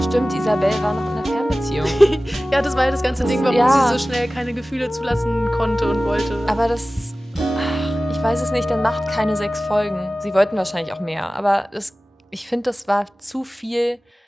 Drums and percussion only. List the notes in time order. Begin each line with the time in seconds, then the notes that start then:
0.71 snare, hi-hat pedal
1.24 snare
1.51 brush sweep, snare
2.34 snare, hi-hat pedal
3.21 brush sweep
4.13 snare, hi-hat pedal
5.11 brush sweep
6.18 snare, hi-hat pedal
7.36 kick, ride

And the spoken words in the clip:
Stimmt, Isabel war noch in einer Fernbeziehung. ja, das war ja das ganze Das- Ding, warum ja. sie so schnell keine Gefühle zulassen konnte und wollte. aber das, ach, ich weiß es nicht, dann macht keine sechs Folgen. Sie wollten wahrscheinlich auch mehr, aber das, ich finde, das war zu viel